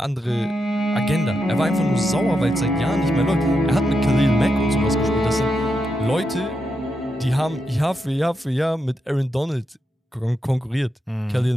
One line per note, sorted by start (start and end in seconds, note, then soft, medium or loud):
0.21 9.51 C#2 medium
0.21 9.51 C#3 medium
0.21 4.80 C#4 medium
0.25 1.43 G#3 medium
0.85 6.63 E4 medium
1.42 2.57 F#3 medium
2.29 4.80 G#4 medium
2.29 9.40 E5 medium
2.55 3.70 E3 medium
3.69 4.83 G#3 medium
4.78 6.53 A3 loud
4.78 9.39 C4 medium
5.27 9.40 G4 medium
6.84 9.40 A4 medium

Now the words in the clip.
andere Agenda. Er war einfach nur sauer, weil es seit Jahren nicht mehr läuft. Er hat mit Khalil Mack und sowas gespielt. Das sind Leute, die haben Jahr für Jahr für Jahr mit Aaron Donald kon konkurriert. Mhm. Khalil